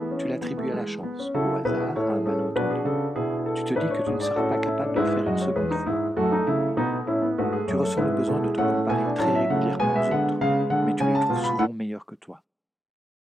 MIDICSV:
0, 0, Header, 1, 2, 480
1, 0, Start_track
1, 0, Key_signature, 3, "major"
1, 0, Tempo, 616650
1, 1049, Time_signature, 3, 2, 24, 8
1, 1525, Tempo, 598802
1, 4885, Tempo, 606061
1, 6811, Key_signature, 3, "minor"
1, 9265, End_track
2, 0, Start_track
2, 0, Title_t, "Grand piano"
2, 0, Program_c, 0, 0
2, 0, Note_on_c, 0, 52, 68
2, 0, Note_on_c, 0, 59, 61
2, 0, Note_on_c, 0, 68, 69
2, 0, Note_on_c, 0, 76, 68
2, 81, Note_off_c, 0, 59, 0
2, 86, Note_on_c, 0, 61, 60
2, 236, Note_off_c, 0, 61, 0
2, 322, Note_on_c, 0, 59, 58
2, 441, Note_off_c, 0, 59, 0
2, 448, Note_on_c, 0, 57, 59
2, 564, Note_off_c, 0, 57, 0
2, 565, Note_on_c, 0, 56, 64
2, 716, Note_off_c, 0, 56, 0
2, 779, Note_off_c, 0, 52, 0
2, 779, Note_off_c, 0, 68, 0
2, 781, Note_off_c, 0, 76, 0
2, 802, Note_on_c, 0, 59, 62
2, 923, Note_off_c, 0, 59, 0
2, 928, Note_on_c, 0, 61, 61
2, 1045, Note_off_c, 0, 61, 0
2, 1046, Note_on_c, 0, 49, 65
2, 1046, Note_on_c, 0, 64, 65
2, 1047, Note_on_c, 0, 66, 66
2, 1049, Note_on_c, 0, 69, 80
2, 1195, Note_off_c, 0, 49, 0
2, 1195, Note_off_c, 0, 64, 0
2, 1196, Note_off_c, 0, 66, 0
2, 1197, Note_off_c, 0, 69, 0
2, 1284, Note_on_c, 0, 47, 63
2, 1284, Note_on_c, 0, 64, 60
2, 1284, Note_on_c, 0, 71, 75
2, 1286, Note_on_c, 0, 68, 64
2, 1401, Note_on_c, 0, 66, 60
2, 1402, Note_off_c, 0, 68, 0
2, 1432, Note_off_c, 0, 71, 0
2, 1433, Note_off_c, 0, 47, 0
2, 1433, Note_off_c, 0, 64, 0
2, 1519, Note_off_c, 0, 66, 0
2, 1524, Note_on_c, 0, 45, 59
2, 1524, Note_on_c, 0, 64, 63
2, 1526, Note_on_c, 0, 73, 72
2, 1527, Note_on_c, 0, 69, 63
2, 1639, Note_on_c, 0, 68, 67
2, 1643, Note_off_c, 0, 73, 0
2, 1675, Note_off_c, 0, 64, 0
2, 1677, Note_off_c, 0, 69, 0
2, 1752, Note_off_c, 0, 68, 0
2, 1764, Note_on_c, 0, 68, 60
2, 1764, Note_on_c, 0, 69, 69
2, 1767, Note_on_c, 0, 61, 60
2, 1915, Note_off_c, 0, 68, 0
2, 1915, Note_off_c, 0, 69, 0
2, 1916, Note_off_c, 0, 61, 0
2, 1993, Note_off_c, 0, 45, 0
2, 2003, Note_on_c, 0, 66, 68
2, 2004, Note_on_c, 0, 62, 65
2, 2005, Note_on_c, 0, 47, 68
2, 2005, Note_on_c, 0, 71, 75
2, 2123, Note_on_c, 0, 68, 73
2, 2124, Note_off_c, 0, 71, 0
2, 2156, Note_off_c, 0, 47, 0
2, 2237, Note_on_c, 0, 49, 65
2, 2242, Note_on_c, 0, 69, 78
2, 2244, Note_off_c, 0, 68, 0
2, 2392, Note_off_c, 0, 49, 0
2, 2395, Note_off_c, 0, 69, 0
2, 2476, Note_off_c, 0, 66, 0
2, 2485, Note_on_c, 0, 47, 66
2, 2485, Note_on_c, 0, 64, 66
2, 2485, Note_on_c, 0, 68, 80
2, 2637, Note_off_c, 0, 68, 0
2, 2729, Note_on_c, 0, 69, 73
2, 2880, Note_off_c, 0, 69, 0
2, 2944, Note_off_c, 0, 62, 0
2, 2955, Note_off_c, 0, 64, 0
2, 2957, Note_off_c, 0, 47, 0
2, 2966, Note_on_c, 0, 45, 60
2, 2966, Note_on_c, 0, 62, 60
2, 2967, Note_on_c, 0, 64, 64
2, 2969, Note_on_c, 0, 71, 76
2, 3088, Note_on_c, 0, 73, 77
2, 3089, Note_off_c, 0, 71, 0
2, 3118, Note_off_c, 0, 45, 0
2, 3118, Note_off_c, 0, 64, 0
2, 3213, Note_on_c, 0, 44, 61
2, 3214, Note_on_c, 0, 68, 67
2, 3239, Note_off_c, 0, 73, 0
2, 3330, Note_on_c, 0, 74, 83
2, 3362, Note_off_c, 0, 44, 0
2, 3363, Note_off_c, 0, 68, 0
2, 3435, Note_off_c, 0, 62, 0
2, 3447, Note_on_c, 0, 66, 78
2, 3448, Note_off_c, 0, 74, 0
2, 3449, Note_on_c, 0, 61, 69
2, 3451, Note_on_c, 0, 45, 74
2, 3452, Note_on_c, 0, 69, 88
2, 3597, Note_off_c, 0, 66, 0
2, 3688, Note_on_c, 0, 64, 73
2, 3805, Note_off_c, 0, 64, 0
2, 3813, Note_on_c, 0, 62, 68
2, 3913, Note_off_c, 0, 61, 0
2, 3914, Note_off_c, 0, 45, 0
2, 3914, Note_off_c, 0, 69, 0
2, 3927, Note_off_c, 0, 62, 0
2, 3932, Note_on_c, 0, 64, 91
2, 3933, Note_on_c, 0, 71, 72
2, 3935, Note_on_c, 0, 44, 72
2, 3936, Note_on_c, 0, 56, 73
2, 4078, Note_off_c, 0, 64, 0
2, 4079, Note_off_c, 0, 71, 0
2, 4080, Note_off_c, 0, 44, 0
2, 4171, Note_on_c, 0, 66, 82
2, 4172, Note_on_c, 0, 42, 70
2, 4173, Note_on_c, 0, 75, 69
2, 4285, Note_off_c, 0, 75, 0
2, 4293, Note_on_c, 0, 73, 65
2, 4317, Note_off_c, 0, 42, 0
2, 4317, Note_off_c, 0, 66, 0
2, 4405, Note_off_c, 0, 73, 0
2, 4409, Note_on_c, 0, 40, 65
2, 4409, Note_on_c, 0, 68, 76
2, 4410, Note_on_c, 0, 71, 69
2, 4522, Note_off_c, 0, 68, 0
2, 4530, Note_on_c, 0, 63, 76
2, 4555, Note_off_c, 0, 40, 0
2, 4557, Note_off_c, 0, 71, 0
2, 4643, Note_off_c, 0, 63, 0
2, 4652, Note_on_c, 0, 68, 61
2, 4654, Note_on_c, 0, 44, 61
2, 4655, Note_on_c, 0, 64, 76
2, 4799, Note_off_c, 0, 68, 0
2, 4801, Note_off_c, 0, 44, 0
2, 4801, Note_off_c, 0, 64, 0
2, 4860, Note_off_c, 0, 56, 0
2, 4895, Note_on_c, 0, 42, 68
2, 4895, Note_on_c, 0, 57, 70
2, 4896, Note_on_c, 0, 69, 71
2, 4897, Note_on_c, 0, 66, 87
2, 5008, Note_off_c, 0, 66, 0
2, 5020, Note_on_c, 0, 63, 76
2, 5041, Note_off_c, 0, 42, 0
2, 5129, Note_off_c, 0, 63, 0
2, 5137, Note_on_c, 0, 64, 82
2, 5140, Note_on_c, 0, 49, 69
2, 5282, Note_off_c, 0, 64, 0
2, 5284, Note_off_c, 0, 49, 0
2, 5357, Note_off_c, 0, 57, 0
2, 5373, Note_on_c, 0, 47, 72
2, 5375, Note_on_c, 0, 59, 73
2, 5375, Note_on_c, 0, 63, 85
2, 5520, Note_off_c, 0, 47, 0
2, 5521, Note_off_c, 0, 59, 0
2, 5521, Note_off_c, 0, 63, 0
2, 5611, Note_on_c, 0, 45, 67
2, 5615, Note_on_c, 0, 64, 77
2, 5616, Note_on_c, 0, 61, 66
2, 5727, Note_off_c, 0, 61, 0
2, 5732, Note_on_c, 0, 59, 63
2, 5758, Note_off_c, 0, 45, 0
2, 5761, Note_off_c, 0, 64, 0
2, 5822, Note_off_c, 0, 69, 0
2, 5845, Note_off_c, 0, 59, 0
2, 5860, Note_on_c, 0, 66, 79
2, 5861, Note_on_c, 0, 57, 63
2, 5863, Note_on_c, 0, 44, 63
2, 5863, Note_on_c, 0, 71, 59
2, 5969, Note_off_c, 0, 66, 0
2, 5973, Note_on_c, 0, 68, 77
2, 6006, Note_off_c, 0, 44, 0
2, 6006, Note_off_c, 0, 71, 0
2, 6091, Note_on_c, 0, 42, 59
2, 6092, Note_on_c, 0, 73, 60
2, 6119, Note_off_c, 0, 68, 0
2, 6213, Note_on_c, 0, 69, 75
2, 6238, Note_off_c, 0, 42, 0
2, 6239, Note_off_c, 0, 73, 0
2, 6319, Note_off_c, 0, 57, 0
2, 6326, Note_off_c, 0, 69, 0
2, 6328, Note_on_c, 0, 71, 67
2, 6331, Note_on_c, 0, 44, 65
2, 6331, Note_on_c, 0, 56, 67
2, 6331, Note_on_c, 0, 64, 77
2, 6478, Note_off_c, 0, 71, 0
2, 6479, Note_off_c, 0, 44, 0
2, 6570, Note_on_c, 0, 47, 66
2, 6571, Note_on_c, 0, 69, 63
2, 6687, Note_off_c, 0, 69, 0
2, 6694, Note_on_c, 0, 68, 61
2, 6720, Note_off_c, 0, 47, 0
2, 6799, Note_off_c, 0, 56, 0
2, 6799, Note_off_c, 0, 64, 0
2, 6808, Note_on_c, 0, 78, 91
2, 6809, Note_on_c, 0, 61, 74
2, 6810, Note_off_c, 0, 68, 0
2, 6810, Note_on_c, 0, 57, 73
2, 6812, Note_on_c, 0, 45, 77
2, 6960, Note_off_c, 0, 61, 0
2, 6960, Note_off_c, 0, 78, 0
2, 6962, Note_off_c, 0, 45, 0
2, 7059, Note_on_c, 0, 47, 75
2, 7059, Note_on_c, 0, 64, 68
2, 7060, Note_on_c, 0, 80, 85
2, 7173, Note_off_c, 0, 64, 0
2, 7180, Note_on_c, 0, 62, 66
2, 7206, Note_off_c, 0, 47, 0
2, 7207, Note_off_c, 0, 80, 0
2, 7279, Note_off_c, 0, 57, 0
2, 7293, Note_off_c, 0, 62, 0
2, 7295, Note_on_c, 0, 45, 69
2, 7296, Note_on_c, 0, 54, 70
2, 7296, Note_on_c, 0, 61, 67
2, 7296, Note_on_c, 0, 81, 85
2, 7411, Note_off_c, 0, 81, 0
2, 7421, Note_on_c, 0, 76, 81
2, 7443, Note_off_c, 0, 45, 0
2, 7443, Note_off_c, 0, 61, 0
2, 7533, Note_off_c, 0, 76, 0
2, 7539, Note_on_c, 0, 49, 71
2, 7539, Note_on_c, 0, 57, 64
2, 7539, Note_on_c, 0, 78, 78
2, 7686, Note_off_c, 0, 49, 0
2, 7686, Note_off_c, 0, 57, 0
2, 7686, Note_off_c, 0, 78, 0
2, 7759, Note_off_c, 0, 54, 0
2, 7772, Note_on_c, 0, 59, 76
2, 7772, Note_on_c, 0, 80, 96
2, 7774, Note_on_c, 0, 56, 75
2, 7775, Note_on_c, 0, 47, 80
2, 7889, Note_off_c, 0, 80, 0
2, 7899, Note_on_c, 0, 76, 87
2, 7923, Note_off_c, 0, 47, 0
2, 8011, Note_off_c, 0, 76, 0
2, 8021, Note_on_c, 0, 50, 79
2, 8023, Note_on_c, 0, 78, 94
2, 8165, Note_off_c, 0, 50, 0
2, 8167, Note_off_c, 0, 78, 0
2, 8236, Note_off_c, 0, 56, 0
2, 8258, Note_on_c, 0, 49, 80
2, 8260, Note_on_c, 0, 56, 78
2, 8260, Note_on_c, 0, 77, 94
2, 8404, Note_off_c, 0, 49, 0
2, 8405, Note_off_c, 0, 77, 0
2, 8488, Note_on_c, 0, 50, 74
2, 8490, Note_on_c, 0, 78, 92
2, 8637, Note_off_c, 0, 50, 0
2, 8638, Note_off_c, 0, 78, 0
2, 8699, Note_off_c, 0, 59, 0
2, 8727, Note_on_c, 0, 61, 73
2, 8727, Note_on_c, 0, 80, 91
2, 8729, Note_on_c, 0, 49, 74
2, 8842, Note_on_c, 0, 81, 94
2, 8844, Note_off_c, 0, 80, 0
2, 8876, Note_off_c, 0, 61, 0
2, 8877, Note_off_c, 0, 49, 0
2, 8960, Note_on_c, 0, 47, 73
2, 8963, Note_on_c, 0, 65, 77
2, 8993, Note_off_c, 0, 81, 0
2, 9073, Note_on_c, 0, 83, 90
2, 9111, Note_off_c, 0, 47, 0
2, 9113, Note_off_c, 0, 65, 0
2, 9184, Note_off_c, 0, 56, 0
2, 9192, Note_on_c, 0, 57, 81
2, 9193, Note_on_c, 0, 45, 83
2, 9193, Note_on_c, 0, 64, 82
2, 9194, Note_on_c, 0, 78, 104
2, 9196, Note_off_c, 0, 83, 0
2, 9265, Note_off_c, 0, 45, 0
2, 9265, Note_off_c, 0, 57, 0
2, 9265, Note_off_c, 0, 64, 0
2, 9265, Note_off_c, 0, 78, 0
2, 9265, End_track
0, 0, End_of_file